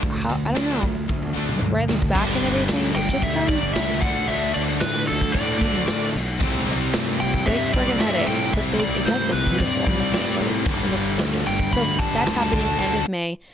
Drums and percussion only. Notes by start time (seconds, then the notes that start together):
0.03 kick, open hi-hat
0.29 open hi-hat
0.56 snare, open hi-hat
0.83 kick, open hi-hat
1.09 kick, high tom
1.23 high tom
1.49 mid tom
1.61 mid tom
1.89 snare
2.02 kick
2.15 kick, crash
2.41 crash
2.68 snare, crash
2.96 crash
3.09 kick
3.22 kick, crash
3.49 kick, crash
3.75 snare, crash
4.02 kick, crash
4.29 crash
4.55 crash
4.69 snare
4.80 snare, crash
4.95 snare
5.08 crash
5.21 kick
5.34 kick, crash
5.61 kick, crash
5.87 snare, crash
6.13 crash
6.40 kick, crash
6.67 crash
6.93 snare, crash
7.21 crash
7.34 kick
7.47 kick, crash
7.73 kick, crash
8.00 snare, crash
8.27 crash
8.53 kick, crash
8.81 crash
8.95 snare
9.07 snare, crash
9.21 snare
9.34 crash
9.47 kick
9.60 kick, crash
9.87 kick, crash
10.13 snare, crash
10.40 crash
10.66 kick, crash
10.92 crash
11.19 snare, crash
11.33 snare
11.46 crash
11.59 kick
11.72 kick, crash
11.99 kick, crash
12.26 snare, crash
12.53 kick, crash
12.79 crash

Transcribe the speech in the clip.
how, I don't know. With Riley's back and everything, it just sounds, I don't know, sounds like a, like a big friggin' headache. But they, it does look beautiful. I'm looking at photos now. It looks gorgeous. So that's happening end of May.